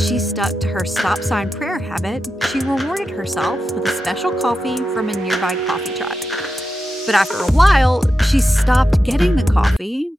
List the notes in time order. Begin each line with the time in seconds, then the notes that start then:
Already playing: G#3 G#4 B4 D#5
0.07 closed hi-hat
0.17 mid tom
0.44 closed hi-hat, mid tom
0.46 closed hi-hat
0.48 closed hi-hat
0.51 closed hi-hat
0.62 mid tom
0.80 closed hi-hat, mid tom
0.98 clap, closed hi-hat
1.07 mid tom
1.16 closed hi-hat
1.25 mid tom
1.43 mid tom
1.52 closed hi-hat
1.70 F#4, riser
1.80 mid tom
1.86 A#4
1.98 closed hi-hat, mid tom
2.16 mid tom
2.24 closed hi-hat
2.35 C#5
2.43 clap, mid tom
2.60 closed hi-hat, mid tom
2.79 clap, mid tom
2.97 closed hi-hat
3.06 mid tom
3.24 mid tom
3.33 closed hi-hat
3.42 clap, mid tom
3.69 closed hi-hat, mid tom
3.87 clap, closed hi-hat, mid tom
4.05 closed hi-hat, mid tom
4.32 mid tom
4.41 closed hi-hat
4.50 mid tom
4.68 mid tom
4.77 closed hi-hat
4.95 mid tom
5.00 D#5
5.13 closed hi-hat, mid tom
5.31 clap, mid tom
5.49 closed hi-hat
5.59 mid tom
5.68 clap
5.77 mid tom
5.86 closed hi-hat
5.95 mid tom
6.22 closed hi-hat, mid tom
6.31 clap
6.37 clap, mid tom
6.43 clap
6.58 closed hi-hat, mid tom
7.30 cross-stick
7.40 cross-stick
7.48 G#1 G#3, kick, crash
7.58 mid tom
7.62 G#4 B4
7.67 closed hi-hat
7.85 mid tom
8.03 kick, closed hi-hat, mid tom
8.21 G#1, clap
8.30 mid tom
8.39 closed hi-hat
8.48 mid tom
8.57 clap
8.75 closed hi-hat, mid tom
8.93 kick, mid tom
9.11 closed hi-hat
9.20 clap, mid tom
9.38 mid tom
9.47 B1, kick, closed hi-hat
9.65 clap, mid tom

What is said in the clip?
she stuck to her stop sign prayer habit, she rewarded herself with a special coffee from a nearby coffee truck. But after a while, she stopped getting the coffee